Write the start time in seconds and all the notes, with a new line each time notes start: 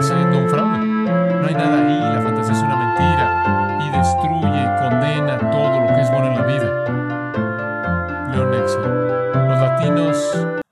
Already playing: E4 A4
0.10 F3 C#4 E4
0.35 A4
0.58 A3 E5
0.81 E4
1.05 F3 C#4 C#5
1.29 E4
1.52 D3 D4 F5
1.77 F4
2.01 A2 D4 A4
2.25 A4
2.48 A2 F4 A5
2.72 F4
2.95 F2 C4
3.19 A4
3.44 G2 C5
3.69 F4
3.93 F2 C4 G5
4.18 F4
4.42 G2 D4 A4 F5
4.65 C4
4.90 B2 A4 E5
5.15 C4 D5
5.39 A2 C4 E5
5.64 F4
5.88 B2 D4
6.13 C5
6.35 C3 F4 D5
6.61 F4
6.86 B2 D4
7.10 F4
7.34 A2 F4 C5
7.59 D4
7.83 F2 C5
8.09 D4
8.33 G2 E4 C5
8.58 F4
8.83 B2 D4 B4
9.09 G4
9.33 C3 D5 E5
9.59 F4
9.83 D3 D4 D5
10.07 F4
10.32 E3 D4 G4 B4
10.58 D4